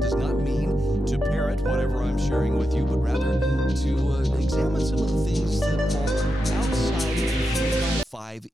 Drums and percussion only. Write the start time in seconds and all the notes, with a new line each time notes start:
0.12 shaker
0.39 shaker
0.56 shaker
0.67 shaker
0.94 shaker
1.11 shaker
1.22 shaker
1.50 shaker
1.67 shaker
1.76 shaker
2.05 shaker
2.21 shaker
2.32 shaker
2.60 shaker
2.77 shaker
2.87 shaker
3.15 shaker
3.32 shaker
3.42 shaker
3.69 shaker
3.86 shaker
3.97 shaker
4.24 shaker
4.41 shaker
4.52 shaker
4.79 shaker
4.97 shaker
5.07 shaker
5.35 shaker
5.51 shaker
5.62 shaker
5.90 shaker
6.07 shaker
6.17 shaker
6.46 shaker
6.62 shaker
6.73 shaker
7.00 shaker
7.17 shaker
7.27 shaker
7.55 shaker
7.72 shaker
7.81 shaker